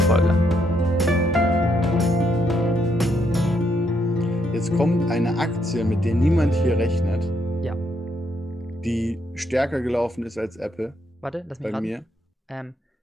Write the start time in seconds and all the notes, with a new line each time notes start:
Already playing: F2 F3 A3 C4 C5 D5 E5
0.23 F3
0.51 A3
0.79 C4
1.07 F3 D5
1.35 A3 F5
1.63 A#2
1.92 F3
2.20 D4
2.47 F3
2.75 D4
3.04 F4
3.31 F3
3.61 D4
3.88 A#2
4.16 F3
4.44 D4
4.71 F3
5.00 D4
5.28 F4
5.55 A2
5.83 G2
6.11 F2
6.21 F3
6.31 A3
6.41 C4
6.51 A4